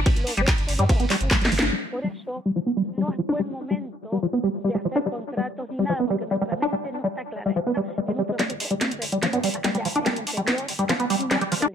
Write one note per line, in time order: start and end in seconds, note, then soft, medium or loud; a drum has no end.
0.06 0.08 G3 medium
0.06 kick loud
0.06 closed hi-hat loud
0.06 ride medium
0.16 0.24 G1 medium
0.16 closed hi-hat medium
0.27 open hi-hat loud
0.37 0.44 G1 medium
0.37 0.41 G3 medium
0.37 closed hi-hat medium
0.48 kick loud
0.48 clap loud
0.48 closed hi-hat medium
0.48 ride medium
0.58 0.65 G1 medium
0.58 closed hi-hat medium
0.68 0.76 G1 loud
0.68 open hi-hat loud
0.79 0.86 G2 medium
0.79 0.84 G3 medium
0.79 closed hi-hat medium
0.89 0.93 F3 medium
0.89 kick loud
0.89 closed hi-hat loud
0.89 ride medium
1.00 1.07 G1 medium
1.00 1.05 B3 medium
1.00 closed hi-hat medium
1.10 1.16 G3 medium
1.10 clap medium
1.10 open hi-hat loud
1.21 1.28 G1 medium
1.21 closed hi-hat medium
1.31 1.37 G3 medium
1.31 kick loud
1.31 snare medium
1.31 clap loud
1.31 closed hi-hat loud
1.31 ride medium
1.41 1.49 G1 medium
1.41 1.44 G3 medium
1.41 snare medium
1.41 closed hi-hat medium
1.52 1.59 G1 medium
1.52 1.54 F3 medium
1.52 open hi-hat loud
1.59 1.69 G1 medium
1.59 1.66 D4 loud
1.59 snare medium
1.59 closed hi-hat medium
1.73 1.75 G3 medium
2.04 2.08 G3 medium
2.46 2.51 G3 medium
2.56 2.60 F3 medium
2.66 2.72 B3 medium
2.77 2.82 G3 medium
2.98 3.03 G3 medium
3.08 3.10 G3 medium
3.18 3.21 F3 medium
3.29 3.33 D4 loud
3.39 3.42 G3 medium
3.71 3.74 G3 medium
4.12 4.18 G3 medium
4.23 4.26 F3 medium
4.33 4.39 B3 medium
4.43 4.49 G3 medium
4.64 4.70 G3 medium
4.75 4.77 G3 medium
4.85 4.87 F3 medium
4.96 4.99 D4 loud
5.06 5.08 G3 medium
5.37 5.41 G3 medium
5.79 5.84 G3 medium
5.89 5.93 F3 medium
6.00 6.05 B3 medium
6.10 6.16 G3 medium
6.31 6.37 G3 medium
6.41 6.44 G3 medium
6.52 6.54 F3 medium
6.62 6.66 D4 loud
6.73 6.75 G3 medium
7.04 7.08 G3 medium
7.46 7.51 G3 medium
7.56 7.60 F3 medium
7.66 7.72 B3 medium
7.77 7.81 G3 medium
7.98 8.00 G3 medium
8.08 8.12 G#3 medium
8.18 8.22 G3 medium
8.29 8.31 G#3 medium
8.39 8.42 G3 medium
8.39 snare soft
8.39 closed hi-hat loud
8.50 8.57 G1 medium
8.50 closed hi-hat medium
8.60 open hi-hat loud
8.71 8.78 G1 medium
8.71 8.74 G3 medium
8.71 closed hi-hat medium
8.81 snare medium
8.81 closed hi-hat medium
8.91 8.99 G1 medium
8.91 closed hi-hat medium
9.02 9.09 G1 loud
9.02 open hi-hat loud
9.12 9.19 G1 medium
9.12 9.18 G3 medium
9.12 closed hi-hat medium
9.23 9.26 F3 medium
9.23 snare medium
9.23 closed hi-hat loud
9.33 9.40 G2 medium
9.33 9.39 B3 medium
9.33 closed hi-hat medium
9.43 9.49 G3 medium
9.43 open hi-hat loud
9.54 9.61 G1 medium
9.54 closed hi-hat medium
9.64 9.70 G3 medium
9.64 snare medium
9.64 closed hi-hat loud
9.75 9.82 G1 medium
9.75 9.77 G3 medium
9.75 closed hi-hat medium
9.85 9.92 G1 medium
9.85 9.87 F3 medium
9.85 open hi-hat loud
9.96 10.03 G1 medium
9.96 9.99 D4 loud
9.96 closed hi-hat medium
10.06 10.08 G3 medium
10.06 snare medium
10.06 closed hi-hat loud
10.16 10.24 G1 medium
10.16 closed hi-hat medium
10.27 open hi-hat loud
10.37 10.44 G1 medium
10.37 10.41 G3 medium
10.37 closed hi-hat medium
10.48 snare medium
10.48 closed hi-hat medium
10.58 10.65 G1 medium
10.58 closed hi-hat medium
10.68 10.76 G1 loud
10.68 open hi-hat loud
10.79 10.86 G2 medium
10.79 10.84 G3 medium
10.79 closed hi-hat medium
10.89 10.93 F3 medium
10.89 snare medium
10.89 closed hi-hat loud
11.00 11.07 G1 medium
11.00 11.05 B3 medium
11.00 closed hi-hat medium
11.10 11.16 G3 medium
11.10 open hi-hat loud
11.21 11.28 G1 medium
11.21 closed hi-hat medium
11.31 11.37 G3 medium
11.31 snare medium
11.31 closed hi-hat loud
11.41 11.49 G1 medium
11.41 11.44 G3 medium
11.41 closed hi-hat medium
11.52 11.59 G1 medium
11.52 11.54 F3 medium
11.52 open hi-hat loud
11.62 11.68 D2 medium
11.62 11.66 D4 loud
11.62 closed hi-hat medium